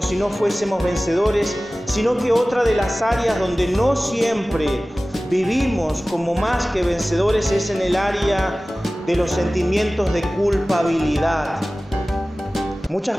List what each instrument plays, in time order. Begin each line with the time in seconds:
0.03 upright bass F#1, baritone saxophone F#2, tonewheel organ F#3 A#3 C#4 A#4, reed electric piano C#4 F#4 A#4 C#5, kick, crash, muted conga
0.32 upright bass A#1, horn section A#3 C#4 F#4 A#4, reed electric piano C#4 F#4 A#4 C#5, closed hi-hat, muted conga
0.42 high conga
0.49 reed electric piano C#4 F#4 A#4 C#5, snare, closed hi-hat, muted conga
0.65 muted upright bass stroke, snare, high conga
0.78 upright bass A#1, baritone saxophone E2, reed electric piano C#4 F#4 A#4 C#5, horn section C#4 F#4 A#4 C#5, kick, closed hi-hat, low conga
0.95 reed electric piano C#4 F#4 A#4 C#5, kick, closed hi-hat, muted conga, high conga
1.24 upright bass F#1, horn section A#3 C#4 F#4 A#4, reed electric piano C#4 F#4 A#4 C#5, kick, closed hi-hat, muted conga, high conga
1.42 upright bass A#1, baritone saxophone F#2, horn section F#3 A#3 C#4 F#4, reed electric piano C#4 F#4 A#4 C#5, snare, closed hi-hat
1.56 high conga
1.71 upright bass A1, baritone saxophone F#2, reed electric piano C#4 F#4 A#4 E5, closed hi-hat, muted conga, low conga
1.80 upright bass A#1
1.88 upright bass B1, reed electric piano B2 D4 F#4 B4 D5, baritone saxophone B2, tonewheel organ D3 B3 F#4, kick, closed hi-hat, muted conga
2.17 upright bass F#1, horn section A3 D4 F#4 A4, reed electric piano D4 F#4 B4 D5, closed hi-hat, muted conga
2.27 high conga
2.34 reed electric piano D4 F#4 B4 D5, snare, closed hi-hat, muted conga
2.50 muted upright bass stroke, high conga
2.64 upright bass A#1, baritone saxophone F#2, horn section B3 D4 F#4 B4, reed electric piano D4 F#4 B4 D5, kick, closed hi-hat, muted conga, low conga
2.80 reed electric piano D4 F#4 B4 E5, kick, closed hi-hat, high conga
3.10 upright bass B1, reed electric piano D4 F#4 B4 C#5, kick, closed hi-hat, high conga
3.28 upright bass F1, baritone saxophone A2, reed electric piano D4 F#4 B4 D5, snare, closed hi-hat
3.43 snare, high conga
3.57 upright bass F#1, baritone saxophone F#2, reed electric piano D4 F#4 B4 D5, kick, open hi-hat, muted conga, low conga
3.74 upright bass G1, reed electric piano G2 D4 G4 B4 D5, baritone saxophone G2, tonewheel organ G3 G4, kick, closed hi-hat, muted conga
4.03 upright bass B1, reed electric piano D4 G4 B4 D5, closed hi-hat
4.13 high conga
4.20 reed electric piano D4 G4 B4 D5, snare, closed hi-hat
4.36 muted upright bass stroke, high conga
4.49 upright bass B1, baritone saxophone E2, reed electric piano D4 G4 B4 D5, kick, closed hi-hat, muted conga, low conga
4.66 reed electric piano D4 G4 B4 D5, kick, closed hi-hat, muted conga, high conga
4.95 upright bass G1, reed electric piano D4 G4 B4 C#5, kick, closed hi-hat, high conga
5.14 upright bass B1, baritone saxophone F#2, reed electric piano F#5, snare, closed hi-hat
5.29 snare, high conga
5.43 upright bass E1, baritone saxophone E2, reed electric piano G5, open hi-hat, low conga
5.52 upright bass F1
5.60 upright bass F#1, baritone saxophone F#2, tonewheel organ C#3 F#3 A#3 F#4, reed electric piano C#4 F#4 A#4 C#5, kick, closed hi-hat, muted conga
5.89 upright bass E1, reed electric piano C#4 F#4 A#4 C#5, kick, closed hi-hat, muted conga
5.99 high conga
6.06 reed electric piano A#5, snare, closed hi-hat
6.21 muted upright bass stroke, high conga
6.36 upright bass F#1, baritone saxophone E2, reed electric piano F#5, kick, closed hi-hat, muted conga, high conga, low conga
6.46 snare
6.52 upright bass E1, tonewheel organ D3 G#3 B3 E4, reed electric piano E3 E4 G#4 B4 D5, kick, closed hi-hat, high conga
6.81 upright bass E1, reed electric piano E4 G#4 B4 D5, kick, closed hi-hat, high conga
6.98 upright bass G#1, baritone saxophone F#2, reed electric piano E4 G#4 B4 E5, snare, closed hi-hat
7.14 high conga
7.28 baritone saxophone E2, reed electric piano E4 G#4 B4 D5, kick, closed hi-hat, low conga
7.38 upright bass G#1
7.44 upright bass A1, reed electric piano A2 C#4 E4 A4 C#5 E5, baritone saxophone A2, tonewheel organ E3 A3 C#4 A4, kick, crash, muted conga, low conga
7.74 reed electric piano C#4 E4 A4 C#5 E5, ride, muted conga
7.83 upright bass A1, high conga
7.91 reed electric piano C#4 E4 A4 C#5 E5, snare, ride
8.08 snare, high conga
8.21 upright bass C#2, baritone saxophone E2, reed electric piano C#4 E4 A4 C#5 E5, kick, ride, muted conga, high conga, low conga
8.37 upright bass E2, reed electric piano C#4 E4 A4 C#5 E5, kick, ride, muted conga, high conga
8.68 reed electric piano C#4 E4 A4 C#5 E5, ride, muted conga, high conga
8.76 upright bass A1
8.84 baritone saxophone F#2, reed electric piano A5, snare, ride
8.99 muted upright bass stroke, high conga
9.14 upright bass C#2, baritone saxophone E2, reed electric piano E5, kick, open hi-hat, ride, low conga
9.31 upright bass D2, baritone saxophone D2, reed electric piano D3 D4 F#4 A4 D5 F#5, tonewheel organ F#3 D4, hi-hat pedal, ride, muted conga, low conga
9.60 reed electric piano D4 F#4 A4 D5 F#5, ride
9.69 high conga
9.76 reed electric piano D4 F#4 A4 D5 F#5, snare, ride
9.93 high conga
10.06 upright bass B1, baritone saxophone F#2, reed electric piano D4 F#4 A4 D5 F#5, kick, ride, high conga, low conga
10.22 upright bass A1, reed electric piano D4 F#4 A4 D5 A5, kick, ride, muted conga, high conga
10.52 upright bass D3, reed electric piano D4 F#4 A4 D5 F#5, kick, ride, muted conga, high conga
10.69 baritone saxophone A2, upright bass B2, reed electric piano D4 F#4 A4 D5 F#5, snare, ride, muted conga
10.84 snare, high conga
10.98 upright bass F#1, baritone saxophone F#2, reed electric piano D4 F#4 A4 D5 F#5, ride, muted conga, low conga
11.15 upright bass G1, baritone saxophone G2, reed electric piano G2 D4 G4 B4 D5 G5, tonewheel organ D3 G3 B3 G4, kick, ride, muted conga, low conga
11.44 reed electric piano D4 G4 B4 D5 G5, ride, muted conga
11.53 upright bass G1, high conga
11.62 reed electric piano D4 G4 B4 D5 F#5, snare, ride
11.77 snare, high conga
11.92 upright bass B1, baritone saxophone F#2, reed electric piano D4 G4 B4 D5 G5, kick, ride, muted conga, high conga, low conga
12.08 upright bass D2, reed electric piano D4 G4 B4 D5 G5, kick, ride, high conga
12.37 reed electric piano D4 G4 B4 D5 G5, ride, muted conga, high conga
12.46 upright bass G1
12.54 upright bass E1, baritone saxophone G2, reed electric piano D4 G4 B4 D5 G5, snare, ride
12.68 high conga
12.83 upright bass F1, low conga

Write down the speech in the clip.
si no fuésemos vencedores, sino que otra de las áreas donde no siempre vivimos como más que vencedores es en el área de los sentimientos de culpabilidad. Muchas